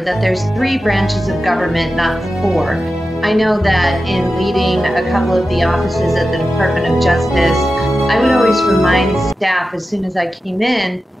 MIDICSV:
0, 0, Header, 1, 10, 480
1, 0, Start_track
1, 0, Tempo, 464756
1, 1810, Time_signature, 4, 2, 24, 8
1, 5639, Tempo, 459770
1, 9675, End_track
2, 0, Start_track
2, 0, Title_t, "Flute"
2, 0, Program_c, 0, 73
2, 109, Note_on_c, 0, 81, 54
2, 171, Note_off_c, 0, 81, 0
2, 354, Note_on_c, 0, 80, 46
2, 612, Note_on_c, 0, 78, 53
2, 627, Note_off_c, 0, 80, 0
2, 847, Note_on_c, 0, 80, 63
2, 862, Note_off_c, 0, 78, 0
2, 1329, Note_on_c, 0, 75, 52
2, 1345, Note_off_c, 0, 80, 0
2, 1801, Note_off_c, 0, 75, 0
2, 1807, Note_on_c, 0, 76, 50
2, 2289, Note_on_c, 0, 78, 60
2, 2305, Note_off_c, 0, 76, 0
2, 2768, Note_on_c, 0, 76, 52
2, 2783, Note_off_c, 0, 78, 0
2, 3480, Note_off_c, 0, 76, 0
2, 3956, Note_on_c, 0, 85, 67
2, 4018, Note_off_c, 0, 85, 0
2, 4205, Note_on_c, 0, 83, 59
2, 4674, Note_off_c, 0, 83, 0
2, 4686, Note_on_c, 0, 83, 73
2, 4748, Note_off_c, 0, 83, 0
2, 4924, Note_on_c, 0, 80, 58
2, 5146, Note_off_c, 0, 80, 0
2, 5152, Note_on_c, 0, 78, 65
2, 5627, Note_off_c, 0, 78, 0
2, 5645, Note_on_c, 0, 80, 67
2, 6097, Note_off_c, 0, 80, 0
2, 6103, Note_on_c, 0, 81, 77
2, 6589, Note_on_c, 0, 80, 82
2, 6605, Note_off_c, 0, 81, 0
2, 7091, Note_on_c, 0, 83, 78
2, 7106, Note_off_c, 0, 80, 0
2, 7567, Note_off_c, 0, 83, 0
2, 7576, Note_on_c, 0, 85, 96
2, 8270, Note_off_c, 0, 85, 0
2, 8283, Note_on_c, 0, 85, 86
2, 8514, Note_off_c, 0, 85, 0
2, 8523, Note_on_c, 0, 88, 96
2, 9234, Note_on_c, 0, 83, 77
2, 9250, Note_off_c, 0, 88, 0
2, 9477, Note_on_c, 0, 85, 76
2, 9493, Note_off_c, 0, 83, 0
2, 9675, Note_off_c, 0, 85, 0
2, 9675, End_track
3, 0, Start_track
3, 0, Title_t, "Violin section"
3, 0, Program_c, 1, 48
3, 116, Note_on_c, 1, 81, 55
3, 199, Note_off_c, 1, 81, 0
3, 361, Note_on_c, 1, 80, 47
3, 444, Note_off_c, 1, 80, 0
3, 603, Note_on_c, 1, 78, 49
3, 686, Note_off_c, 1, 78, 0
3, 852, Note_on_c, 1, 80, 52
3, 1320, Note_off_c, 1, 80, 0
3, 1328, Note_on_c, 1, 75, 48
3, 1801, Note_off_c, 1, 75, 0
3, 1806, Note_on_c, 1, 76, 57
3, 2290, Note_off_c, 1, 76, 0
3, 2300, Note_on_c, 1, 78, 60
3, 2765, Note_off_c, 1, 78, 0
3, 2766, Note_on_c, 1, 76, 54
3, 3479, Note_off_c, 1, 76, 0
3, 3955, Note_on_c, 1, 85, 68
3, 4181, Note_off_c, 1, 85, 0
3, 4203, Note_on_c, 1, 83, 59
3, 4667, Note_off_c, 1, 83, 0
3, 4680, Note_on_c, 1, 83, 71
3, 4914, Note_off_c, 1, 83, 0
3, 4915, Note_on_c, 1, 80, 64
3, 5155, Note_on_c, 1, 78, 58
3, 5157, Note_off_c, 1, 80, 0
3, 5628, Note_off_c, 1, 78, 0
3, 5632, Note_on_c, 1, 80, 69
3, 6107, Note_off_c, 1, 80, 0
3, 6116, Note_on_c, 1, 81, 69
3, 6589, Note_off_c, 1, 81, 0
3, 6602, Note_on_c, 1, 80, 73
3, 7082, Note_on_c, 1, 83, 78
3, 7084, Note_off_c, 1, 80, 0
3, 7558, Note_on_c, 1, 85, 98
3, 7562, Note_off_c, 1, 83, 0
3, 8260, Note_off_c, 1, 85, 0
3, 8273, Note_on_c, 1, 85, 78
3, 8356, Note_off_c, 1, 85, 0
3, 8511, Note_on_c, 1, 88, 86
3, 9219, Note_off_c, 1, 88, 0
3, 9227, Note_on_c, 1, 83, 81
3, 9473, Note_off_c, 1, 83, 0
3, 9478, Note_on_c, 1, 85, 75
3, 9675, Note_off_c, 1, 85, 0
3, 9675, End_track
4, 0, Start_track
4, 0, Title_t, "Violin section"
4, 0, Program_c, 2, 48
4, 120, Note_on_c, 2, 57, 44
4, 202, Note_off_c, 2, 57, 0
4, 364, Note_on_c, 2, 56, 51
4, 601, Note_off_c, 2, 56, 0
4, 608, Note_on_c, 2, 66, 52
4, 839, Note_on_c, 2, 56, 50
4, 848, Note_off_c, 2, 66, 0
4, 1314, Note_off_c, 2, 56, 0
4, 1320, Note_on_c, 2, 63, 50
4, 1797, Note_off_c, 2, 63, 0
4, 1797, Note_on_c, 2, 64, 56
4, 2285, Note_off_c, 2, 64, 0
4, 2290, Note_on_c, 2, 66, 54
4, 2769, Note_off_c, 2, 66, 0
4, 2775, Note_on_c, 2, 64, 59
4, 3484, Note_off_c, 2, 64, 0
4, 3962, Note_on_c, 2, 68, 41
4, 4433, Note_off_c, 2, 68, 0
4, 4448, Note_on_c, 2, 68, 51
4, 4679, Note_on_c, 2, 71, 45
4, 4680, Note_off_c, 2, 68, 0
4, 4914, Note_off_c, 2, 71, 0
4, 4924, Note_on_c, 2, 71, 51
4, 5381, Note_off_c, 2, 71, 0
4, 5393, Note_on_c, 2, 71, 51
4, 5632, Note_off_c, 2, 71, 0
4, 5884, Note_on_c, 2, 71, 53
4, 6352, Note_off_c, 2, 71, 0
4, 6370, Note_on_c, 2, 71, 53
4, 6838, Note_off_c, 2, 71, 0
4, 6852, Note_on_c, 2, 71, 50
4, 7319, Note_off_c, 2, 71, 0
4, 7336, Note_on_c, 2, 71, 57
4, 7564, Note_off_c, 2, 71, 0
4, 7577, Note_on_c, 2, 76, 60
4, 7787, Note_off_c, 2, 76, 0
4, 7800, Note_on_c, 2, 76, 52
4, 8268, Note_off_c, 2, 76, 0
4, 8282, Note_on_c, 2, 76, 59
4, 8741, Note_off_c, 2, 76, 0
4, 8753, Note_on_c, 2, 76, 57
4, 9225, Note_off_c, 2, 76, 0
4, 9243, Note_on_c, 2, 76, 56
4, 9476, Note_off_c, 2, 76, 0
4, 9675, End_track
5, 0, Start_track
5, 0, Title_t, "French horn section"
5, 0, Program_c, 3, 60
5, 123, Note_on_c, 3, 57, 62
5, 348, Note_off_c, 3, 57, 0
5, 365, Note_on_c, 3, 56, 45
5, 474, Note_off_c, 3, 56, 0
5, 586, Note_on_c, 3, 54, 52
5, 699, Note_off_c, 3, 54, 0
5, 831, Note_on_c, 3, 56, 57
5, 1310, Note_off_c, 3, 56, 0
5, 1313, Note_on_c, 3, 51, 54
5, 1786, Note_on_c, 3, 52, 57
5, 1803, Note_off_c, 3, 51, 0
5, 2280, Note_off_c, 3, 52, 0
5, 2281, Note_on_c, 3, 54, 54
5, 2755, Note_off_c, 3, 54, 0
5, 2773, Note_on_c, 3, 52, 57
5, 3469, Note_off_c, 3, 52, 0
5, 3720, Note_on_c, 3, 64, 51
5, 3728, Note_on_c, 3, 68, 50
5, 4166, Note_off_c, 3, 64, 0
5, 4171, Note_off_c, 3, 68, 0
5, 4198, Note_on_c, 3, 68, 51
5, 4202, Note_on_c, 3, 64, 56
5, 4670, Note_off_c, 3, 68, 0
5, 4672, Note_off_c, 3, 64, 0
5, 4672, Note_on_c, 3, 66, 57
5, 4684, Note_on_c, 3, 71, 56
5, 5150, Note_off_c, 3, 66, 0
5, 5151, Note_off_c, 3, 71, 0
5, 5162, Note_on_c, 3, 66, 61
5, 5164, Note_on_c, 3, 71, 55
5, 5632, Note_off_c, 3, 66, 0
5, 5633, Note_off_c, 3, 71, 0
5, 5647, Note_on_c, 3, 64, 61
5, 5648, Note_on_c, 3, 71, 67
5, 6576, Note_off_c, 3, 71, 0
5, 6581, Note_off_c, 3, 64, 0
5, 6589, Note_on_c, 3, 71, 72
5, 6594, Note_on_c, 3, 64, 67
5, 7068, Note_off_c, 3, 71, 0
5, 7070, Note_off_c, 3, 64, 0
5, 7091, Note_on_c, 3, 64, 68
5, 7099, Note_on_c, 3, 71, 71
5, 7545, Note_off_c, 3, 64, 0
5, 7553, Note_on_c, 3, 68, 73
5, 7558, Note_on_c, 3, 64, 71
5, 7561, Note_off_c, 3, 71, 0
5, 9430, Note_off_c, 3, 68, 0
5, 9481, Note_on_c, 3, 66, 67
5, 9675, Note_off_c, 3, 64, 0
5, 9675, Note_off_c, 3, 66, 0
5, 9675, End_track
6, 0, Start_track
6, 0, Title_t, "Viola section"
6, 0, Program_c, 4, 48
6, 851, Note_on_c, 4, 63, 54
6, 1296, Note_off_c, 4, 63, 0
6, 1331, Note_on_c, 4, 68, 52
6, 1812, Note_off_c, 4, 68, 0
6, 1812, Note_on_c, 4, 64, 49
6, 2283, Note_off_c, 4, 64, 0
6, 2300, Note_on_c, 4, 63, 46
6, 2765, Note_off_c, 4, 63, 0
6, 2775, Note_on_c, 4, 64, 55
6, 3247, Note_off_c, 4, 64, 0
6, 3250, Note_on_c, 4, 68, 56
6, 3712, Note_off_c, 4, 68, 0
6, 3719, Note_on_c, 4, 64, 64
6, 4678, Note_on_c, 4, 66, 75
6, 4681, Note_off_c, 4, 64, 0
6, 5620, Note_off_c, 4, 66, 0
6, 5639, Note_on_c, 4, 68, 77
6, 6582, Note_off_c, 4, 68, 0
6, 6602, Note_on_c, 4, 64, 80
6, 7074, Note_off_c, 4, 64, 0
6, 7090, Note_on_c, 4, 68, 83
6, 7557, Note_off_c, 4, 68, 0
6, 7563, Note_on_c, 4, 66, 79
6, 8030, Note_off_c, 4, 66, 0
6, 8042, Note_on_c, 4, 64, 74
6, 8508, Note_on_c, 4, 61, 72
6, 8518, Note_off_c, 4, 64, 0
6, 8981, Note_off_c, 4, 61, 0
6, 8992, Note_on_c, 4, 68, 79
6, 9675, Note_off_c, 4, 68, 0
6, 9675, End_track
7, 0, Start_track
7, 0, Title_t, "Bassoon"
7, 0, Program_c, 5, 70
7, 123, Note_on_c, 5, 57, 62
7, 355, Note_on_c, 5, 56, 54
7, 371, Note_off_c, 5, 57, 0
7, 595, Note_off_c, 5, 56, 0
7, 601, Note_on_c, 5, 54, 53
7, 711, Note_off_c, 5, 54, 0
7, 849, Note_on_c, 5, 56, 68
7, 1319, Note_off_c, 5, 56, 0
7, 1332, Note_on_c, 5, 51, 61
7, 1803, Note_off_c, 5, 51, 0
7, 1820, Note_on_c, 5, 52, 59
7, 2299, Note_on_c, 5, 54, 68
7, 2314, Note_off_c, 5, 52, 0
7, 2760, Note_off_c, 5, 54, 0
7, 2766, Note_on_c, 5, 52, 59
7, 3465, Note_off_c, 5, 52, 0
7, 3959, Note_on_c, 5, 61, 76
7, 4067, Note_off_c, 5, 61, 0
7, 4199, Note_on_c, 5, 59, 65
7, 4671, Note_off_c, 5, 59, 0
7, 4684, Note_on_c, 5, 59, 88
7, 4912, Note_off_c, 5, 59, 0
7, 4918, Note_on_c, 5, 56, 77
7, 5153, Note_off_c, 5, 56, 0
7, 5160, Note_on_c, 5, 54, 75
7, 5647, Note_on_c, 5, 56, 71
7, 5662, Note_off_c, 5, 54, 0
7, 6124, Note_off_c, 5, 56, 0
7, 6128, Note_on_c, 5, 57, 86
7, 6596, Note_off_c, 5, 57, 0
7, 6607, Note_on_c, 5, 56, 80
7, 7087, Note_on_c, 5, 59, 93
7, 7103, Note_off_c, 5, 56, 0
7, 7558, Note_off_c, 5, 59, 0
7, 7564, Note_on_c, 5, 61, 93
7, 8264, Note_off_c, 5, 61, 0
7, 8290, Note_on_c, 5, 61, 91
7, 8518, Note_off_c, 5, 61, 0
7, 8522, Note_on_c, 5, 64, 105
7, 9224, Note_off_c, 5, 64, 0
7, 9249, Note_on_c, 5, 59, 95
7, 9355, Note_off_c, 5, 59, 0
7, 9482, Note_on_c, 5, 61, 82
7, 9675, Note_off_c, 5, 61, 0
7, 9675, End_track
8, 0, Start_track
8, 0, Title_t, "Cello section"
8, 0, Program_c, 6, 48
8, 119, Note_on_c, 6, 45, 50
8, 346, Note_off_c, 6, 45, 0
8, 367, Note_on_c, 6, 44, 44
8, 603, Note_off_c, 6, 44, 0
8, 604, Note_on_c, 6, 42, 48
8, 686, Note_off_c, 6, 42, 0
8, 839, Note_on_c, 6, 44, 50
8, 1314, Note_off_c, 6, 44, 0
8, 1327, Note_on_c, 6, 39, 56
8, 1805, Note_on_c, 6, 40, 52
8, 1810, Note_off_c, 6, 39, 0
8, 2289, Note_off_c, 6, 40, 0
8, 2291, Note_on_c, 6, 42, 52
8, 2770, Note_off_c, 6, 42, 0
8, 2774, Note_on_c, 6, 40, 53
8, 3483, Note_off_c, 6, 40, 0
8, 3726, Note_on_c, 6, 40, 46
8, 4146, Note_off_c, 6, 40, 0
8, 4200, Note_on_c, 6, 40, 53
8, 4624, Note_off_c, 6, 40, 0
8, 4680, Note_on_c, 6, 39, 61
8, 5102, Note_off_c, 6, 39, 0
8, 5166, Note_on_c, 6, 39, 66
8, 5587, Note_off_c, 6, 39, 0
8, 5639, Note_on_c, 6, 40, 52
8, 6063, Note_off_c, 6, 40, 0
8, 6114, Note_on_c, 6, 40, 55
8, 6541, Note_off_c, 6, 40, 0
8, 6601, Note_on_c, 6, 40, 65
8, 7027, Note_off_c, 6, 40, 0
8, 7080, Note_on_c, 6, 40, 73
8, 7505, Note_off_c, 6, 40, 0
8, 7555, Note_on_c, 6, 37, 69
8, 7979, Note_off_c, 6, 37, 0
8, 8046, Note_on_c, 6, 37, 58
8, 8463, Note_off_c, 6, 37, 0
8, 8520, Note_on_c, 6, 37, 68
8, 8940, Note_off_c, 6, 37, 0
8, 8992, Note_on_c, 6, 37, 73
8, 9419, Note_off_c, 6, 37, 0
8, 9474, Note_on_c, 6, 45, 68
8, 9675, Note_off_c, 6, 45, 0
8, 9675, End_track
9, 0, Start_track
9, 0, Title_t, "Timpani"
9, 0, Program_c, 7, 47
9, 3723, Note_on_c, 7, 40, 59
9, 4401, Note_off_c, 7, 40, 0
9, 5632, Note_on_c, 7, 40, 59
9, 6314, Note_off_c, 7, 40, 0
9, 9675, End_track
10, 0, Start_track
10, 0, Title_t, "Double bass section"
10, 0, Program_c, 8, 48
10, 129, Note_on_c, 8, 33, 53
10, 352, Note_off_c, 8, 33, 0
10, 372, Note_on_c, 8, 32, 49
10, 606, Note_off_c, 8, 32, 0
10, 608, Note_on_c, 8, 30, 50
10, 690, Note_off_c, 8, 30, 0
10, 854, Note_on_c, 8, 32, 55
10, 1321, Note_off_c, 8, 32, 0
10, 1332, Note_on_c, 8, 39, 50
10, 1813, Note_off_c, 8, 39, 0
10, 1813, Note_on_c, 8, 28, 52
10, 2294, Note_off_c, 8, 28, 0
10, 2297, Note_on_c, 8, 30, 59
10, 2773, Note_off_c, 8, 30, 0
10, 2778, Note_on_c, 8, 28, 55
10, 3485, Note_off_c, 8, 28, 0
10, 3725, Note_on_c, 8, 28, 60
10, 4145, Note_off_c, 8, 28, 0
10, 4208, Note_on_c, 8, 28, 61
10, 4628, Note_off_c, 8, 28, 0
10, 4685, Note_on_c, 8, 39, 57
10, 5105, Note_off_c, 8, 39, 0
10, 5169, Note_on_c, 8, 39, 55
10, 5589, Note_off_c, 8, 39, 0
10, 5653, Note_on_c, 8, 28, 64
10, 6070, Note_off_c, 8, 28, 0
10, 6128, Note_on_c, 8, 28, 68
10, 6548, Note_off_c, 8, 28, 0
10, 6610, Note_on_c, 8, 28, 67
10, 7031, Note_off_c, 8, 28, 0
10, 7088, Note_on_c, 8, 28, 68
10, 7509, Note_off_c, 8, 28, 0
10, 7567, Note_on_c, 8, 37, 73
10, 7985, Note_off_c, 8, 37, 0
10, 8042, Note_on_c, 8, 37, 82
10, 8461, Note_off_c, 8, 37, 0
10, 8518, Note_on_c, 8, 37, 69
10, 8939, Note_off_c, 8, 37, 0
10, 8995, Note_on_c, 8, 37, 71
10, 9420, Note_off_c, 8, 37, 0
10, 9489, Note_on_c, 8, 33, 85
10, 9675, Note_off_c, 8, 33, 0
10, 9675, End_track
0, 0, End_of_file